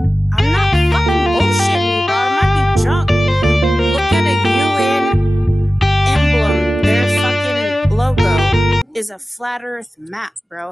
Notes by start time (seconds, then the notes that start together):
0.04 G1
0.38 G1 A#4
0.58 G4
0.72 D2 F4
0.92 A#4
1.06 A#3 F4 G4 A4
1.26 F4
1.40 G2 A#4
1.59 G4
1.75 F4
2.08 G4
2.42 G1
2.75 G1 A#3 F4 A4
3.09 G1 A#3 F4 A4 D5
3.28 C5
3.42 D2 A#3 F4 A4 D5
3.62 A#3 F4 C5
3.79 A#4
3.98 G4
4.11 G2 A#3 F4 A4 A#4
4.44 A#3 F4 G4 A4
4.79 A#3 F4 A4
5.13 G1
5.47 G1
5.81 G1 G4
6.15 D2 D4
6.49 A#3 F4 A4
6.83 G2 D4
7.03 D4
7.18 D4
7.85 G1
8.17 G1 A#3 F4 A4 A#4
8.39 G4
8.52 G1 A#3 F4 A4 A#4
8.73 A#4